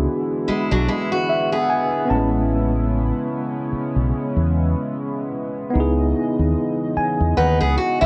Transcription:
Already playing: analog synth pad D3 E3 G#3 B3 E4, tine electric piano B3 D4 F#4 G#4
0.48 steel-string acoustic guitar G#3 E4, muted fingered electric bass stroke
0.71 fingered electric bass B1, steel-string acoustic guitar F#3 D4
0.88 steel-string acoustic guitar G#3 E4
1.12 steel-string acoustic guitar F#4
1.29 tine electric piano E5
1.52 steel-string acoustic guitar B3 G#4, tine electric piano F#5
1.70 tine electric piano G#5
2.05 tine electric piano B3 C#4
2.10 fingered electric bass A1, analog synth pad C#3 G#3 C#4, tine electric piano E4 A5
2.15 tine electric piano G#3
3.72 muted fingered electric bass stroke
3.96 fingered electric bass B1
4.13 muted fingered electric bass stroke
4.36 fingered electric bass E2
5.70 tine electric piano B3 D#4
5.75 fingered electric bass C#2, analog synth pad C#3 E3 D#5, tine electric piano E4
5.80 tine electric piano G#4
6.39 fingered electric bass D#2
6.97 tine electric piano G#5, muted fingered electric bass stroke
7.20 fingered electric bass E2
7.37 fingered electric bass D#2, steel-string acoustic guitar D#4 B4, tine electric piano F#5
7.61 fingered electric bass C#2, steel-string acoustic guitar B3 G#4
7.78 steel-string acoustic guitar F#4
8.01 fingered electric bass B1, steel-string acoustic guitar G#3 E4, tine electric piano E5

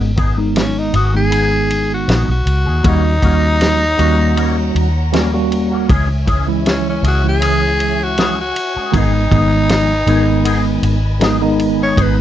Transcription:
Already playing: fingered electric bass G#1, tine electric piano G#3 B3 C#4
0.00 muted clean electric guitar stroke
0.16 clean electric guitar B3 D#4 G#4, kick, ride
0.37 tine electric piano D#3 G#3 B3 D#4, muted clean electric guitar stroke
0.55 muted clean electric guitar stroke, snare, ride
0.60 tenor saxophone C#4
0.79 tenor saxophone D#4
0.92 fingered electric bass G#1, clean electric guitar B3 D#4 G#4, tenor saxophone F#4, ride
1.13 tine electric piano D#3 G#3 B3 D#4, tenor saxophone G#4, muted clean electric guitar stroke
1.30 clean electric guitar B3 D#4 G#4, ride
1.51 muted clean electric guitar stroke
1.69 muted clean electric guitar stroke, ride
1.94 tenor saxophone F#4
2.07 fingered electric bass A#1, clean electric guitar B3 D#4 G#4, snare, ride
2.28 fingered electric bass B1, tenor saxophone F#4, muted clean electric guitar stroke
2.45 fingered electric bass C#2, muted clean electric guitar stroke, ride
2.65 fingered electric bass D#2, clean electric guitar D#4 G#4
2.83 fingered electric bass D#2, clean electric guitar G3 A#3 C#4 F#4, tine electric piano G3 A#3 C#4 F#4, string section C#5 F#5 A#5, kick, ride
2.88 tenor saxophone D#4
3.04 muted clean electric guitar stroke
3.21 fingered electric bass D#2, clean electric guitar G3 A#3 C#4 F#4, tine electric piano G3 A#3 C#4 F#4, kick, ride
3.42 muted clean electric guitar stroke
3.60 muted clean electric guitar stroke, snare, ride
3.97 fingered electric bass D#2, clean electric guitar G3 A#3 C#4 F#4, tine electric piano G3 A#3 C#4 F#4, ride
4.18 muted clean electric guitar stroke
4.35 clean electric guitar G3 A#3 C#4 F#4, ride
4.56 muted clean electric guitar stroke
4.73 fingered electric bass D#2, muted clean electric guitar stroke, ride
5.11 clean electric guitar G3 A#3 C#4 F#4, tine electric piano G3 A#3 C#4 F#4, snare, ride
5.32 tine electric piano G3 A#3 C#4 F#4, muted clean electric guitar stroke
5.50 muted clean electric guitar stroke, ride
5.70 clean electric guitar A#3 C#4 F#4
5.88 fingered electric bass C#2, clean electric guitar E3 G#3 C#4 G#4, string section C#5 E5 G#5, kick, ride
6.08 muted clean electric guitar stroke
6.26 clean electric guitar E3 G#3 C#4 G#4, kick, ride
6.47 tine electric piano E3 G#3 C#4 E4, muted clean electric guitar stroke
6.64 muted clean electric guitar stroke, snare, ride
6.69 tenor saxophone C#4
6.90 tenor saxophone C#4
7.02 fingered electric bass C#2, clean electric guitar E3 G#3 C#4 G#4, ride
7.08 tenor saxophone F#4
7.23 tine electric piano E3 G#3 C#4 E4, muted clean electric guitar stroke
7.29 tenor saxophone G#4
7.40 clean electric guitar E3 G#3 C#4 G#4, ride
7.62 muted clean electric guitar stroke
7.79 muted clean electric guitar stroke, ride
8.04 tenor saxophone F#4
8.16 clean electric guitar E3 G#3 C#4 G#4, snare, ride
8.37 muted clean electric guitar stroke
8.41 tenor saxophone F#4
8.55 muted clean electric guitar stroke, ride
8.75 clean electric guitar G#3 C#4 G#4, muted fingered electric bass stroke
8.92 fingered electric bass G#1, tine electric piano D#3 G#3 B3 D#4, clean electric guitar D#3 B3 D#4 G#4, string section B4 D#5, kick, ride
8.98 tenor saxophone D#4
9.14 muted clean electric guitar stroke
9.30 fingered electric bass G#1, tine electric piano D#3 G#3 B3 D#4, clean electric guitar D#3 B3 D#4 G#4, kick, ride
9.52 muted clean electric guitar stroke
9.69 snare, ride
10.06 fingered electric bass G#1, clean electric guitar D#3 B3 D#4 G#4, tine electric piano D#3 G#3 B3 D#4, ride
10.27 muted clean electric guitar stroke
10.44 clean electric guitar D#3 B3 D#4 G#4, ride
10.65 muted clean electric guitar stroke
10.82 fingered electric bass G#1, muted clean electric guitar stroke, ride
11.19 tine electric piano D#3 G#3 B3 D#4, clean electric guitar D#3 B3 D#4 G#4, snare, ride
11.41 tine electric piano D#3 G#3 B3 D#4, muted clean electric guitar stroke
11.58 muted clean electric guitar stroke, ride
11.78 clean electric guitar B3 D#4 G#4
11.83 tenor saxophone C#5
11.96 fingered electric bass G#1, clean electric guitar D#3 B3 D#4 G#4, string section A#5, kick, ride
12.02 tenor saxophone B4
12.17 muted clean electric guitar stroke

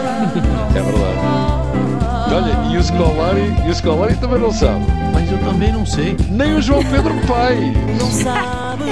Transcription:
0.43 picked electric bass C2, clean electric guitar G3 D4 E4 B4, string section E4 E5, kick, closed hi-hat
0.57 muted clean electric guitar stroke, closed hi-hat
0.70 picked electric bass C3, muted clean electric guitar stroke, kick, closed hi-hat, muted conga
0.82 clean electric guitar G3 D4 E4 B4, closed hi-hat
0.96 picked electric bass C2, kick, snare, tambourine, high conga
1.08 clean electric guitar G3 D4 E4 B4, closed hi-hat
1.22 picked electric bass C3, clean electric guitar G3 D4 E4 B4, closed hi-hat, muted conga
1.34 muted clean electric guitar stroke, closed hi-hat, low conga
1.47 picked electric bass C2, muted clean electric guitar stroke, kick, closed hi-hat, muted conga
1.60 muted clean electric guitar stroke, closed hi-hat
1.73 picked electric bass C3, clean electric guitar G3 D4 E4 B4, closed hi-hat, muted conga
1.86 clean electric guitar G3 D4 E4 B4, closed hi-hat
2.00 picked electric bass C2, kick, snare, tambourine, high conga
2.12 muted clean electric guitar stroke, closed hi-hat
2.25 picked electric bass F1, clean electric guitar A3 D4 F4 C5, string section F4 F5, open hi-hat, high conga
2.39 muted clean electric guitar stroke, closed hi-hat
2.52 clean electric guitar A3 D4 F4 C5, kick, closed hi-hat
2.66 muted clean electric guitar stroke, closed hi-hat
2.78 picked electric bass F2, muted clean electric guitar stroke, kick, closed hi-hat, muted conga
2.92 clean electric guitar A3 D4 F4 C5, closed hi-hat
3.05 picked electric bass F1, kick, snare, tambourine, high conga
3.18 clean electric guitar A3 D4 F4 C5, closed hi-hat
3.31 picked electric bass F2, clean electric guitar A3 D4 F4 C5, closed hi-hat
3.44 muted clean electric guitar stroke, closed hi-hat
3.57 picked electric bass F1, muted clean electric guitar stroke, kick, closed hi-hat, muted conga
3.71 muted clean electric guitar stroke, closed hi-hat
3.83 picked electric bass F2, clean electric guitar A3 D4 F4 C5, closed hi-hat, muted conga
3.96 clean electric guitar A3 D4 F4 C5, closed hi-hat
4.09 picked electric bass A1, muted clean electric guitar stroke, kick, snare, tambourine, high conga
4.22 muted clean electric guitar stroke, closed hi-hat
4.27 string section C4 C5
4.34 picked electric bass D#1, clean electric guitar A3 D4 F4 C5, string section D4 D5, open hi-hat, high conga
4.44 string section E4 E5
4.48 muted clean electric guitar stroke, closed hi-hat
4.53 string section F4 F5
4.60 picked electric bass E1, clean electric guitar G#3 D4 G4 C5, string section G4 G5, kick, closed hi-hat
4.74 muted clean electric guitar stroke, closed hi-hat
4.88 picked electric bass E2, muted clean electric guitar stroke, kick, closed hi-hat, muted conga
5.01 clean electric guitar G#3 D4 G4 C5, closed hi-hat
5.14 picked electric bass E1, kick, snare, tambourine, high conga
5.27 clean electric guitar G#3 D4 G4 C5, closed hi-hat
5.40 picked electric bass E2, clean electric guitar G#3 D4 G4 C5, closed hi-hat
5.53 muted clean electric guitar stroke, closed hi-hat, low conga
5.66 picked electric bass E1, muted clean electric guitar stroke, kick, closed hi-hat, muted conga
5.79 muted clean electric guitar stroke, closed hi-hat
5.93 picked electric bass E2, clean electric guitar G#3 D4 G4 C5, closed hi-hat, muted conga
6.05 clean electric guitar G#3 D4 G4 C5, closed hi-hat
6.18 picked electric bass E1, muted clean electric guitar stroke, kick, snare, tambourine, high conga
6.32 muted clean electric guitar stroke, closed hi-hat
6.44 picked electric bass G#1, clean electric guitar G#3 D4 G4 C5, open hi-hat, high conga
6.58 muted clean electric guitar stroke, closed hi-hat
6.70 picked electric bass A1, clean electric guitar C4 E4 G4 C5, string section A4 A5, kick, closed hi-hat
6.83 muted clean electric guitar stroke, closed hi-hat
6.97 picked electric bass A2, muted clean electric guitar stroke, kick, closed hi-hat, muted conga
7.10 clean electric guitar C4 E4 G4 C5, closed hi-hat
7.22 picked electric bass A1, kick, snare, tambourine, high conga
7.36 clean electric guitar C4 E4 G4 C5, closed hi-hat
7.49 picked electric bass A2, clean electric guitar C4 E4 G4 C5, closed hi-hat, muted conga
7.61 muted clean electric guitar stroke, closed hi-hat
7.75 picked electric bass A2, clean electric guitar C4 E4 G4 C5, kick, closed hi-hat, muted conga
7.88 muted clean electric guitar stroke, closed hi-hat
8.00 picked electric bass A2, muted clean electric guitar stroke, closed hi-hat, muted conga
8.14 clean electric guitar C4 E4 G4 C5, closed hi-hat

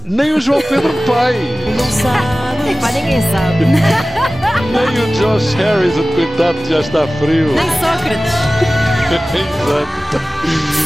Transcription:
0.53 lead electric guitar B4
0.77 distorted electric guitar B1 F#2 B2, lead electric guitar A4
1.14 lead electric guitar B4
1.76 distorted electric guitar D2 A2 D3, lead electric guitar D5
2.03 lead electric guitar D5
2.39 distorted electric guitar B1 F#2 B2
2.67 lead electric guitar F#5
3.03 distorted electric guitar A2 E3 A3, lead electric guitar E5
3.29 lead electric guitar E5
3.91 distorted electric guitar B1 F#2 B2
4.30 distorted electric guitar B1 F#2, lead electric guitar D5
4.55 distorted electric guitar D2 A2 D3, lead electric guitar B4
4.92 lead electric guitar A4
5.18 lead electric guitar B4
5.54 distorted electric guitar E2 B2 E3, lead electric guitar B4
5.81 distorted electric guitar B1 F#2 B2, lead electric guitar A4
6.18 lead electric guitar B4
6.81 distorted electric guitar D2 A2 D3, lead electric guitar D5
7.07 lead electric guitar D5
7.44 distorted electric guitar B1 F#2 B2
7.71 lead electric guitar F#5
8.08 distorted electric guitar A2 E3 A3, lead electric guitar E5
8.35 lead electric guitar E5
8.97 distorted electric guitar B1 F#2 B2
9.33 distorted electric guitar B1 F#2, lead electric guitar D5
9.59 distorted electric guitar D2 A2 D3, lead electric guitar B4

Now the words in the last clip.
Nem o João Pedro Pai. Não sabe. Epá, ninguém sabe. Nem o Josh Harrison, coitado, que já está frio. Nem Sócrates. Exato.